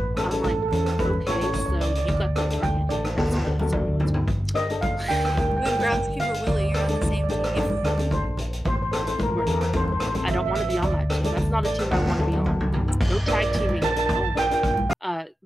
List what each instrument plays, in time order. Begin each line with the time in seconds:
Already playing: fingered electric bass A1, steel pan B4
0.16 nylon-string guitar C#4 E4 A4, cross-stick, closed hi-hat
0.31 nylon-string guitar C#4 E4 A4, closed hi-hat
0.44 fingered electric bass A1, steel pan A4, kick, closed hi-hat, high conga
0.53 steel pan A4
0.62 steel pan A4
0.68 fingered electric bass E2, nylon-string guitar C#4 E4, steel pan A4, closed hi-hat, low conga
0.73 nylon-string guitar A4, steel pan A4
0.84 steel pan A4, cross-stick, closed hi-hat
0.98 nylon-string guitar C#4 E4 A4, steel pan B4, kick, closed hi-hat, high conga
1.13 high conga
1.26 fingered electric bass A1, nylon-string guitar C#4 E4 A4, steel pan C#5, cross-stick, closed hi-hat
1.36 steel pan C#5
1.41 nylon-string guitar C#4 E4 A4, steel pan C#5, closed hi-hat
1.50 steel pan C#5
1.54 kick, closed hi-hat, low conga
1.58 steel pan C#5
1.66 fingered electric bass C#2, steel pan C#5
1.81 steel pan D5, closed hi-hat, low conga
1.91 steel pan D5
1.95 steel pan D5, closed hi-hat
2.06 fingered electric bass D2, steel pan D5, kick, closed hi-hat
2.14 steel pan D5
2.20 steel pan D5
2.35 nylon-string guitar D4 G4 A4, steel pan D5, cross-stick, closed hi-hat
2.50 nylon-string guitar D4 G4 A4, closed hi-hat
2.63 fingered electric bass D2, steel pan G5, kick, closed hi-hat, high conga
2.89 fingered electric bass A1, nylon-string guitar D4 G4 A4, steel pan D5, closed hi-hat, low conga
3.05 cross-stick, closed hi-hat
3.17 fingered electric bass D2, nylon-string guitar D4 F#4 A4, kick, snare
3.32 snare
3.44 fingered electric bass D2, nylon-string guitar D4 F#4 A4
3.59 nylon-string guitar D4 F#4 A4, high tom, high conga
3.72 nylon-string guitar D5, kick, mid tom
3.88 fingered electric bass D2
4.00 nylon-string guitar C5, floor tom, low conga
4.14 floor tom
4.28 fingered electric bass G1, kick, closed hi-hat, low conga
4.54 nylon-string guitar D4 G4 A#4, steel pan D#5, cross-stick, closed hi-hat
4.70 nylon-string guitar D4 G4 A4, closed hi-hat
4.81 fingered electric bass G1, steel pan F5, kick, closed hi-hat, high conga
5.09 fingered electric bass D2, nylon-string guitar D4 G4 A#4, steel pan G5, closed hi-hat, low conga
5.25 steel pan G5, cross-stick, closed hi-hat
5.33 steel pan G5
5.37 nylon-string guitar D4 G4 A#4, steel pan G5, kick, closed hi-hat, high conga
5.49 steel pan G5, high conga
5.57 steel pan G5
5.63 fingered electric bass G1, nylon-string guitar D4 G4 A#4, steel pan G5, cross-stick, closed hi-hat
5.71 steel pan G5
5.77 nylon-string guitar D4 G4 A#4, steel pan G5, closed hi-hat, high conga
5.91 steel pan G5, kick, closed hi-hat, low conga
6.07 fingered electric bass G1
6.20 steel pan F5, closed hi-hat, low conga
6.34 closed hi-hat
6.47 fingered electric bass D2, steel pan D5, kick, closed hi-hat, low conga
6.58 steel pan D5
6.64 steel pan D5
6.72 nylon-string guitar D4 G4, steel pan D5, cross-stick, closed hi-hat
6.76 nylon-string guitar A4, steel pan D5
6.88 nylon-string guitar D4 G4 A4, steel pan D5, closed hi-hat
6.94 steel pan D5
7.01 fingered electric bass D2, steel pan D5, kick, closed hi-hat, high conga
7.09 steel pan D5
7.17 steel pan D5
7.24 steel pan D5
7.29 fingered electric bass A1, nylon-string guitar D4 G4 A4, steel pan D5, closed hi-hat, low conga
7.39 steel pan D5
7.44 steel pan D5, cross-stick, closed hi-hat
7.55 nylon-string guitar D4 G4 A4, steel pan D5, kick, cross-stick, closed hi-hat, high conga
7.62 steel pan D5
7.70 steel pan D5, high conga
7.78 steel pan D5
7.83 fingered electric bass D2, nylon-string guitar D4 G4 A4, steel pan D5, cross-stick, closed hi-hat
7.92 steel pan D5
7.97 nylon-string guitar D4 G4 A4, closed hi-hat, high conga
8.11 steel pan C5, kick, closed hi-hat, low conga
8.24 fingered electric bass A#1
8.37 closed hi-hat, low conga
8.53 closed hi-hat
8.65 fingered electric bass A1, steel pan C5, kick, closed hi-hat, low conga
8.76 steel pan C5
8.82 steel pan C5
8.91 nylon-string guitar C4 E4 A4, steel pan C5, cross-stick, closed hi-hat
9.00 steel pan C5
9.07 nylon-string guitar C4 E4 A4, steel pan C5, closed hi-hat
9.19 fingered electric bass A1, steel pan A#4, kick, closed hi-hat, high conga
9.30 steel pan A#4
9.38 steel pan A#4
9.45 fingered electric bass E2, nylon-string guitar C4 E4 A4, steel pan A#4, closed hi-hat, low conga
9.54 steel pan A#4
9.61 steel pan A#4, cross-stick, closed hi-hat
9.73 nylon-string guitar C4 E4 A4, steel pan C5, kick, closed hi-hat, high conga
9.85 steel pan C5, high conga
9.92 steel pan C5
10.00 fingered electric bass A1, nylon-string guitar C4 E4 A4, steel pan C5, cross-stick, closed hi-hat
10.07 steel pan C5
10.14 nylon-string guitar C4 E4 A4, steel pan C5, closed hi-hat, high conga
10.28 steel pan E5, kick, closed hi-hat, low conga
10.41 fingered electric bass A1, steel pan E5
10.46 steel pan E5
10.54 steel pan E5, closed hi-hat, low conga
10.61 steel pan E5
10.69 steel pan E5, closed hi-hat
10.82 fingered electric bass D2, steel pan D5, kick, closed hi-hat, low conga
11.09 nylon-string guitar D4 G4 A4, cross-stick, closed hi-hat
11.23 nylon-string guitar D4 G4 A4, steel pan D5, closed hi-hat, high conga
11.36 fingered electric bass D2, kick, closed hi-hat, high conga
11.63 fingered electric bass A1, nylon-string guitar D4 G4 A4, steel pan D5, closed hi-hat, low conga
11.79 cross-stick, closed hi-hat
11.91 fingered electric bass D2, nylon-string guitar D4 F#4 A4, steel pan F#5, kick, snare, high conga
12.06 snare, high conga
12.18 fingered electric bass D2, nylon-string guitar D4 F#4 A4, high tom
12.32 nylon-string guitar D4 F#4 A4, high tom, high conga
12.45 kick, mid tom, low conga
12.59 fingered electric bass C2, mid tom
12.72 floor tom, low conga
12.88 floor tom
13.01 fingered electric bass A#1, kick, crash
13.26 fingered electric bass A#1, nylon-string guitar D4 F4 A#4, steel pan D5, cross-stick, closed hi-hat
13.36 steel pan D5
13.42 steel pan D5, closed hi-hat
13.52 steel pan D5, kick, closed hi-hat
13.59 steel pan D5
13.67 steel pan D5, high conga
13.81 fingered electric bass A#1, nylon-string guitar D4 F4 A#4, steel pan A5, cross-stick, closed hi-hat, low conga
13.92 steel pan A5
13.96 nylon-string guitar D4 F4 A#4, steel pan A5, closed hi-hat
14.06 steel pan A5, kick, closed hi-hat
14.14 steel pan A5
14.23 steel pan A5
14.35 nylon-string guitar D4 F4 A#4, steel pan G5, cross-stick, closed hi-hat
14.46 steel pan G5
14.50 nylon-string guitar D4 F4 A#4, steel pan G5, closed hi-hat
14.59 steel pan G5
14.63 fingered electric bass A#1, steel pan G5, kick, closed hi-hat
14.74 steel pan G5, high conga
14.90 nylon-string guitar D4, steel pan F5, high conga, low conga